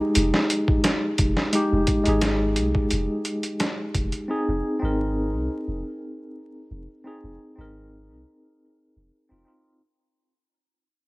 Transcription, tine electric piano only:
Already playing: G#3 D#4 G4 G#4
1.52 G#3 D#4 G4
2.03 G#3 D#4
2.09 G#4
4.28 C4 D#4 G#4
4.79 C4 D#4
4.85 A#4
7.04 C4 D#4 G#4
7.56 C4 D#4
7.61 A#4
9.29 C4 D#4 F4
9.45 C4 D#4 F4

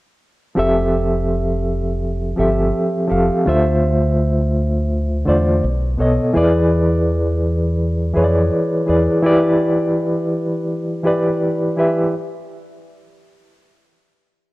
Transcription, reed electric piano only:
0.55 F3 C4 G4 A4 E5
2.36 F3 C4 G4 A4 E5
3.08 F3 C4 G4 A4 F5
3.45 D3 A3 F4 C5 E5
5.25 D3 A3 F4 C5 D5
5.98 B2 B3 A4 C#5 D#5
6.33 E3 E4 G#4 B4 D5
8.14 E3 E4 G#4 B4 C#5
8.24 D5
8.86 E3 E4 G#4 B4 D5
9.23 E3 E4 G4 B4 D5
11.03 E3 E4 G4 B4 D5
11.76 E3 E4 G4 B4 E5

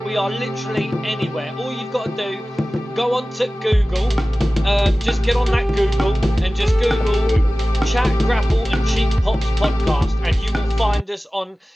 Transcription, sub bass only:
3.72 A1
4.41 A1
5.31 A1
6.22 A1
6.45 A1
7.29 C2
7.37 A1
8.04 A1
8.95 A1
9.86 A1
10.09 A1
10.92 C2

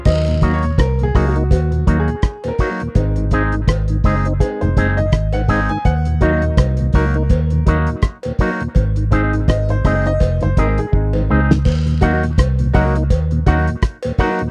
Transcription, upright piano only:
0.05 F#3 A#3 D#4 D#5
0.54 C#5
0.78 A#4
1.03 G#4
1.28 F#4
1.52 F#4
2.00 G#4
2.48 A#4
2.95 G#3 C4 D#4
4.40 G#3 C4 D#4 G#4
4.61 C5
4.97 D#5
5.33 F#5
5.70 G#5
5.85 F#5
6.21 F#3 A#3 D#4 D#5
6.95 A#4
7.66 F#3 A#3 D#4
9.11 G#3 C4 D#4
9.48 D#5
9.70 C5
9.86 D#5
10.07 D#5
10.43 C5
10.59 A#4
10.79 G#4
10.92 G#3 C4 D#4
12.01 F#4 A#4 D#5 F#5
12.73 F#4 A#4 D#5 F#5
13.46 F#4 A#4 D#5 F#5
14.19 F#4 A#4 D#5 F#5

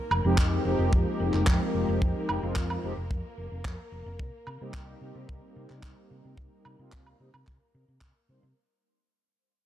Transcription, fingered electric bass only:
0.11 F1
0.24 F1
0.38 F2
0.65 F1
0.79 F1
0.93 F2
1.20 F1
1.34 F1
1.47 F2
1.74 F1
1.88 F1
2.02 F2
2.29 F1
2.43 F1
2.56 F2
2.84 F1
2.97 F1
3.11 F2
3.38 F1
3.52 F1
3.65 F2
3.92 F1
4.06 F1
4.20 C2
4.47 C3
4.61 C3
4.74 C2
5.01 C3
5.15 C3
5.29 C2
5.56 C3
5.70 C3
5.83 C2
6.11 C3
6.25 C3
6.38 C2
6.65 C3
6.79 C3
6.93 C2
7.20 C3
7.34 C3
7.48 C2
7.75 C3
7.88 C3
8.01 C2
8.29 C3
8.43 C3

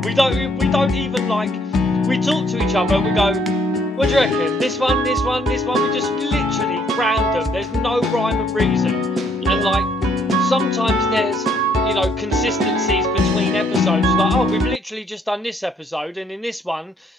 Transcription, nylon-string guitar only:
Already playing: A2 E3 F#3 A3 C#4 F#4
0.31 F#3 A3 C#4 F#4
0.60 A2 E3 F#3 A3 C#4 F#4
0.88 F#3 A3 C#4 F#4
1.16 F#3 A3 C#4 F#4
1.44 F#3 A3 C#4 F#4
1.73 B2 D#3 F#3 A3 D#4 F#4
2.59 F#3 A3 D#4 F#4
2.88 B2 D#3 F#3 A3 D#4 F#4
3.18 F#3 A3 D#4 F#4
3.46 F#3 A3 D#4 F#4
3.74 F#3 A3 D#4 F#4
4.01 C#3 E3 C#4 D#4 G#4
4.30 C#4 D#4 G#4
4.87 C#4 D#4 G#4
5.46 C#4 D#4 G#4
5.73 E3 C#4 D#4 G#4
6.02 C#4 D#4 G#4
6.31 C#3 E3 A3 C#4 A4
6.59 A3 C#4 A4
7.17 A3 C#4 A4
7.74 A3 C#4 A4
8.02 E3 A3 C#4 A4
8.31 A3 C#4 A4
8.59 B2 D#3 F#3 B3 C#4 F#4
8.87 F#3 B3 C#4 F#4
9.45 F#3 B3 C#4 F#4
10.02 F#3 B3 C#4 F#4
10.31 F#3 B3 C#4 F#4
10.60 F#3 B3 C#4 F#4
10.88 A3 C#4 F#4 A4
11.16 C#4 F#4 A4
11.75 C#4 F#4 A4
12.32 C#4 F#4 A4
12.61 A3 C#4 F#4 A4
12.88 C#4 F#4 A4
13.17 E3 F#3 B3 D#4 F#4
13.46 B3 D#4 F#4
13.75 E3 F#3 B3 D#4 F#4
14.33 F#3 B3 D#4 F#4
14.61 B3 D#4 F#4

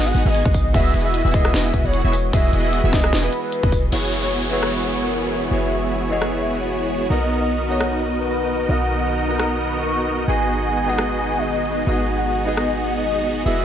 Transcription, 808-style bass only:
Already playing: G#1
0.15 G#1
0.26 G#1
0.45 G#1
0.74 E1
0.94 E1
1.25 E1
1.54 E1
1.74 E1
1.85 E1
2.04 E1
2.33 E1
2.53 E1
2.84 E1
3.13 E1
3.63 E1
3.92 F#1
5.51 F#1
7.10 B1
8.69 B1
10.28 G#1
11.87 G#1
13.46 E1

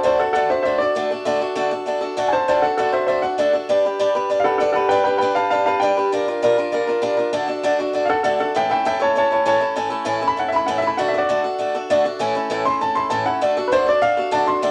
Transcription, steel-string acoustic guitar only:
0.03 D3 A3 D4 F#4 A4
0.19 D4 F#4 A4
0.35 D3 A3 D4 F#4 A4
0.50 D4 F#4 A4
0.65 A3 D4 F#4 A4
0.80 D4 F#4 A4
0.95 D3 A3 D4 F#4 A4
1.11 D4 F#4 A4
1.25 D3 A3 D4 F#4 A4
1.41 D4 F#4 A4
1.55 D3 A3 D4 F#4 A4
1.71 D4 F#4 A4
1.86 A3 D4 F#4 A4
2.01 D4 F#4 A4
2.17 D3 A3 D4 F#4 A4
2.32 D4 F#4 A4
2.48 D3 A3 D4 F#4 A4
2.63 D4 F#4 A4
2.78 D3 A3 D4 F#4 A4
2.92 D4 F#4 A4
3.08 A3 D4 F#4 A4
3.23 D4 F#4 A4
3.38 D3 A3 D4 F#4 A4
3.53 D4 F#4 A4
3.69 G3 D4 G4 B4
3.85 D4 G4 B4
3.99 G3 D4 G4 B4
4.15 D4 G4 B4
4.30 G3 D4 G4 B4
4.45 D4 G4 B4
4.60 G3 D4 G4 B4
4.75 D4 G4 B4
4.91 G3 D4 G4 B4
5.06 D4 G4 B4
5.21 G3 D4 G4 B4
5.36 D4 G4 B4
5.51 G3 D4 G4 B4
5.67 D4 G4 B4
5.82 G3 D4 G4 B4
5.97 D4 G4 B4
6.12 G3 D4 F4 A#4
6.28 D4 F4 A#4
6.42 G3 D4 F4 A#4
6.58 D4 F4 A#4
6.72 G3 D4 F4 A#4
6.87 D4 F4 A#4
7.02 G3 D4 F4 A#4
7.17 D4 F4 A#4
7.33 D3 A3 D4 F#4 A4
7.48 D4 F#4 A4
7.63 D3 A3 D4 F#4 A4
7.79 D4 F#4 A4
7.93 A3 D4 F#4 A4
8.08 D4 F#4 A4
8.24 D3 A3 D4 F#4 A4
8.39 D4 F#4 A4
8.55 A2 E3 A3 C#4 E4 A4
8.69 A3 C#4 E4 A4
8.85 A2 E3 A3 C#4 E4 A4
9.00 A3 C#4 E4 A4
9.15 A3 C#4 E4 A4
9.31 A3 C#4 E4 A4
9.45 A2 E3 A3 C#4 E4 A4
9.61 A3 C#4 E4 A4
9.76 A2 E3 A3 C#4 E4 A4
9.90 A3 C#4 E4 A4
10.05 A2 E3 A3 C#4 E4 A4
10.21 A3 C#4 E4 A4
10.36 A3 C#4 E4 A4
10.52 A3 C#4 E4 A4
10.68 A2 E3 A3 C#4 E4 A4
10.82 A3 C#4 E4 A4
10.98 D3 A3 D4 F#4 A4
11.14 D4 F#4 A4
11.29 D3 A3 D4 F#4 A4
11.44 D4 F#4 A4
11.59 A3 D4 F#4 A4
11.75 D4 F#4 A4
11.90 D3 A3 D4 F#4 A4
12.05 D4 F#4 A4
12.19 A2 E3 A3 C#4 E4 A4
12.35 A3 C#4 E4 A4
12.50 A2 E3 A3 C#4 E4 A4
12.66 A3 C#4 E4 A4
12.81 A3 C#4 E4 A4
12.95 A3 C#4 E4 A4
13.10 A2 E3 A3 C#4 E4 A4
13.26 A3 C#4 E4 A4
13.41 D3 A3 D4 F#4 A4
13.57 D4 F#4 A4
13.72 D3 A3 D4 F#4 A4
13.86 D4 F#4 A4
14.01 A3 D4 F#4 A4
14.17 D4 F#4 A4
14.31 D3 A3 D4 F#4 A4
14.46 D4 F#4 A4
14.62 D3 A3 D4 F#4 A4

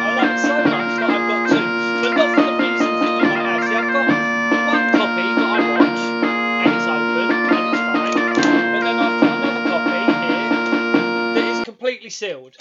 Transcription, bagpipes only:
Already playing: A#2 A#3 F4 D5
0.19 F5
0.24 C5
0.66 A#4
0.73 G#4
0.80 A#4
0.98 A#4 C5
1.09 G#4
1.45 C5
1.52 A#4
2.12 D5 F5
2.34 F5
2.39 D#5
2.59 F5
2.81 D#5
3.20 F5
3.24 D5
3.36 F5
3.40 D#5
3.45 D5
3.59 C5 F5
3.66 D5
3.79 F5
3.83 D5
3.89 C5
4.10 D5
4.74 C5
4.95 A#4
5.55 G#4 C5
5.76 C5
5.80 A#4
6.23 G#4
6.66 A#4
7.31 D5
7.49 D#5 F5
7.74 F5
7.96 D#5
8.18 D5
8.28 D5 F5
8.38 C5
8.82 A#4

